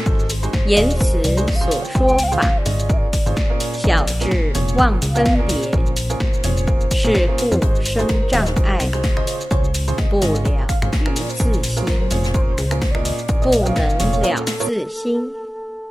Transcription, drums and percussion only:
0.06 kick, shaker
0.19 shaker
0.30 open hi-hat, shaker
0.43 shaker
0.53 kick, snare, shaker
0.77 open hi-hat, shaker
0.90 shaker
1.01 kick, shaker
1.24 open hi-hat, shaker
1.37 shaker
1.48 kick, snare, open hi-hat, shaker
1.71 open hi-hat, shaker
1.85 shaker
1.95 kick, shaker
2.08 shaker
2.19 open hi-hat, shaker
2.32 shaker
2.42 kick, snare, shaker
2.66 open hi-hat, shaker
2.79 shaker
2.90 kick, shaker
3.13 kick, open hi-hat, shaker
3.26 shaker
3.37 kick, snare, shaker
3.60 open hi-hat, shaker
3.74 shaker
3.84 kick, shaker
3.97 shaker
4.08 open hi-hat, shaker
4.21 shaker
4.31 kick, snare, shaker
4.55 open hi-hat, shaker
4.68 shaker
4.78 kick, shaker
5.02 open hi-hat, shaker
5.15 shaker
5.26 kick, snare, open hi-hat, shaker
5.49 open hi-hat, shaker
5.63 shaker
5.73 kick, shaker
5.86 shaker
5.97 open hi-hat, shaker
6.10 shaker
6.20 kick, snare, shaker
6.33 shaker
6.44 open hi-hat, shaker
6.57 shaker
6.67 kick, shaker
6.81 shaker
6.91 kick, open hi-hat, shaker
7.04 shaker
7.15 kick, snare, shaker
7.38 open hi-hat, shaker
7.52 shaker
7.62 kick, closed hi-hat, shaker
7.75 closed hi-hat, shaker
7.86 closed hi-hat, open hi-hat, shaker
7.99 closed hi-hat, shaker
8.09 kick, snare, closed hi-hat, shaker
8.33 closed hi-hat, open hi-hat, shaker
8.46 snare, shaker
8.56 kick, closed hi-hat, shaker
8.80 finger snap, closed hi-hat, open hi-hat, shaker
8.93 finger snap, closed hi-hat, shaker
9.04 kick, snare, closed hi-hat, open hi-hat, shaker
9.17 finger snap
9.27 closed hi-hat, open hi-hat, shaker
9.41 shaker
9.51 kick, closed hi-hat, shaker
9.64 shaker
9.74 closed hi-hat, open hi-hat, shaker
9.88 shaker
9.98 kick, snare, closed hi-hat, shaker
10.22 snare, closed hi-hat, open hi-hat, shaker
10.35 shaker
10.45 kick, closed hi-hat, shaker
10.69 finger snap, kick, closed hi-hat, open hi-hat, shaker
10.82 finger snap, shaker
10.93 kick, snare, closed hi-hat, shaker
11.06 finger snap
11.16 open hi-hat, shaker
11.30 shaker
11.40 kick, closed hi-hat, shaker
11.53 closed hi-hat, shaker
11.63 closed hi-hat, open hi-hat, shaker
11.76 closed hi-hat, shaker
11.87 kick, snare, closed hi-hat, shaker
12.11 closed hi-hat, open hi-hat, shaker
12.24 snare, shaker
12.34 kick, closed hi-hat, shaker
12.58 finger snap, closed hi-hat, open hi-hat, shaker
12.71 finger snap, closed hi-hat, shaker
12.82 kick, snare, closed hi-hat, open hi-hat, shaker
12.95 finger snap
13.05 open hi-hat, shaker
13.19 shaker
13.28 kick, closed hi-hat, shaker
13.42 shaker
13.52 closed hi-hat, open hi-hat, shaker
13.66 shaker
13.76 kick, snare, closed hi-hat, shaker
13.89 shaker
13.99 snare, closed hi-hat, open hi-hat, shaker
14.13 shaker
14.24 closed hi-hat, shaker
14.37 shaker
14.47 snare, closed hi-hat, open hi-hat, shaker
14.60 shaker

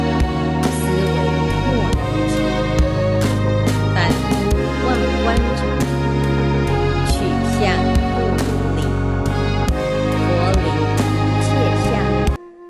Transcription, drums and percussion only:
0.20 kick, ride
0.64 snare, clap, ride
1.07 ride
1.50 ride
1.93 kick, ride
2.37 ride
2.79 kick, ride
3.22 snare, clap
3.67 snare
4.10 snare
4.31 snare
4.51 kick, ride
4.95 ride
5.37 kick, ride
5.81 snare, clap, ride
6.24 ride
6.67 ride
7.09 kick, ride
7.53 ride
7.95 kick, ride
8.39 snare, clap, ride
8.82 ride
9.26 ride
9.68 kick, ride
10.12 ride
10.54 kick, ride
10.98 snare, clap, ride
11.41 ride
11.84 ride
12.27 kick, ride

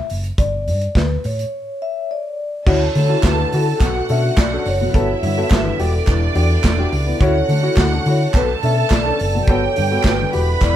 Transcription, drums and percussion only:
0.10 open hi-hat
0.24 closed hi-hat
0.38 kick, closed hi-hat
0.68 open hi-hat
0.81 closed hi-hat
0.95 kick, snare, clap, closed hi-hat
1.24 open hi-hat
1.39 closed hi-hat
2.67 kick, crash
2.95 open hi-hat
3.23 kick, snare, clap, closed hi-hat
3.25 clap
3.53 open hi-hat
3.80 kick, clap, closed hi-hat
4.09 open hi-hat
4.37 kick, snare, clap, closed hi-hat
4.66 open hi-hat
4.94 kick, closed hi-hat
5.23 open hi-hat
5.51 kick, snare, clap, closed hi-hat
5.53 clap
5.80 open hi-hat
6.07 kick, clap, closed hi-hat
6.35 open hi-hat
6.64 kick, snare, clap, closed hi-hat
6.93 open hi-hat
7.21 kick, closed hi-hat
7.49 open hi-hat
7.77 kick, snare, clap, closed hi-hat
7.79 clap
8.06 open hi-hat
8.34 kick, clap, closed hi-hat
8.63 open hi-hat
8.90 kick, snare, clap, closed hi-hat
8.92 clap
9.20 open hi-hat
9.47 kick, closed hi-hat
9.76 open hi-hat
10.04 kick, snare, clap, closed hi-hat
10.06 clap
10.33 open hi-hat
10.61 kick, clap, closed hi-hat

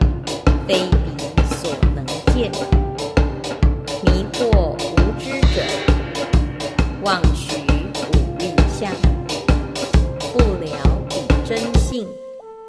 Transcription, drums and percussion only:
0.01 kick
0.27 closed hi-hat
0.47 kick, cross-stick
0.73 cross-stick, closed hi-hat
0.92 kick
1.19 closed hi-hat
1.38 kick, cross-stick
1.51 cross-stick
1.64 closed hi-hat
1.83 kick
2.08 closed hi-hat
2.27 kick, cross-stick
2.53 closed hi-hat
2.72 kick
2.98 closed hi-hat
3.17 kick, cross-stick
3.44 closed hi-hat
3.63 kick
3.87 closed hi-hat
4.07 kick, cross-stick
4.34 closed hi-hat
4.53 kick
4.79 closed hi-hat
4.97 kick, cross-stick
5.24 open hi-hat
5.42 kick, crash
5.69 closed hi-hat
5.88 kick, cross-stick, closed hi-hat
6.15 closed hi-hat
6.33 kick, closed hi-hat
6.60 closed hi-hat
6.79 kick, cross-stick, closed hi-hat
7.06 closed hi-hat
7.24 kick, closed hi-hat
7.49 closed hi-hat
7.69 kick, cross-stick, closed hi-hat
7.95 closed hi-hat
8.13 kick, closed hi-hat
8.40 closed hi-hat
8.58 kick, cross-stick, closed hi-hat
8.85 open hi-hat
9.03 kick, closed hi-hat
9.29 closed hi-hat
9.48 kick, cross-stick, closed hi-hat
9.75 closed hi-hat
9.93 kick, closed hi-hat
10.20 closed hi-hat
10.39 kick, cross-stick, closed hi-hat
10.66 open hi-hat
10.85 kick, closed hi-hat
11.10 closed hi-hat
11.30 kick, cross-stick, closed hi-hat
11.57 closed hi-hat
11.74 kick, closed hi-hat

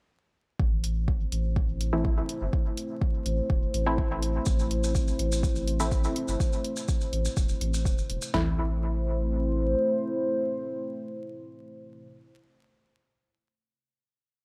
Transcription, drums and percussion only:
0.60 kick
0.84 closed hi-hat
1.08 kick
1.32 closed hi-hat
1.56 kick
1.81 closed hi-hat
2.05 kick
2.29 closed hi-hat
2.53 kick
2.77 closed hi-hat
3.01 kick
3.26 closed hi-hat
3.50 kick
3.74 closed hi-hat
3.98 kick
4.22 closed hi-hat
4.46 kick, maracas
4.59 maracas
4.71 closed hi-hat
4.84 maracas
4.95 kick, maracas
5.08 maracas
5.19 closed hi-hat
5.32 maracas
5.43 kick, maracas
5.56 maracas
5.68 closed hi-hat
5.80 maracas
5.91 kick, maracas
6.04 maracas
6.16 closed hi-hat
6.28 maracas
6.40 kick, maracas
6.53 maracas
6.64 closed hi-hat
6.76 maracas
6.88 kick, maracas
7.01 maracas
7.13 closed hi-hat
7.25 maracas
7.37 kick, maracas
7.49 maracas
7.61 closed hi-hat
7.74 maracas
7.85 kick, maracas
7.98 maracas
8.10 closed hi-hat
8.22 maracas
8.34 snare, floor tom

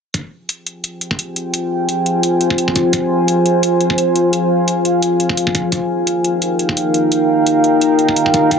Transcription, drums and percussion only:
0.14 kick, closed hi-hat
0.49 closed hi-hat
0.67 closed hi-hat
0.84 closed hi-hat
1.01 closed hi-hat
1.11 kick
1.19 closed hi-hat
1.36 closed hi-hat
1.54 closed hi-hat
1.89 closed hi-hat
2.06 closed hi-hat
2.23 closed hi-hat
2.41 closed hi-hat
2.50 kick
2.58 closed hi-hat
2.68 kick
2.76 kick, closed hi-hat
2.93 kick, closed hi-hat
3.28 closed hi-hat
3.46 closed hi-hat
3.63 closed hi-hat
3.81 closed hi-hat
3.90 kick
3.98 closed hi-hat
4.16 closed hi-hat
4.33 closed hi-hat
4.68 closed hi-hat
4.85 closed hi-hat
5.02 closed hi-hat
5.20 closed hi-hat
5.29 kick
5.37 closed hi-hat
5.47 kick
5.55 kick, closed hi-hat
5.72 kick, closed hi-hat
6.07 closed hi-hat
6.25 closed hi-hat
6.42 closed hi-hat
6.59 closed hi-hat
6.69 kick
6.77 closed hi-hat
6.94 closed hi-hat
7.12 closed hi-hat
7.47 closed hi-hat
7.64 closed hi-hat
7.81 closed hi-hat
7.99 closed hi-hat
8.09 kick
8.16 closed hi-hat
8.26 kick
8.34 kick, closed hi-hat
8.51 kick, closed hi-hat

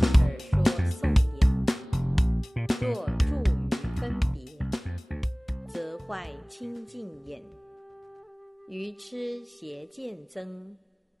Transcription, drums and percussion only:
0.03 snare
0.14 kick, closed hi-hat
0.40 closed hi-hat
0.65 snare, clap, closed hi-hat
0.91 closed hi-hat
1.16 kick, closed hi-hat
1.42 kick, closed hi-hat
1.68 snare, clap, closed hi-hat
1.93 closed hi-hat
2.18 kick, closed hi-hat
2.43 closed hi-hat
2.69 snare, clap, closed hi-hat
2.95 closed hi-hat
3.20 kick, closed hi-hat
3.45 kick, closed hi-hat
3.71 snare, clap, closed hi-hat
3.96 closed hi-hat
4.22 kick, closed hi-hat
4.47 closed hi-hat
4.72 snare, clap, closed hi-hat
4.98 closed hi-hat
5.23 kick, closed hi-hat
5.48 kick, closed hi-hat
5.74 snare, clap, closed hi-hat
6.00 closed hi-hat
6.25 kick, closed hi-hat
6.50 closed hi-hat
6.75 snare, clap, closed hi-hat
7.01 open hi-hat
7.26 kick, closed hi-hat
7.52 kick, closed hi-hat
7.78 clap
7.91 clap
8.04 clap
8.16 clap

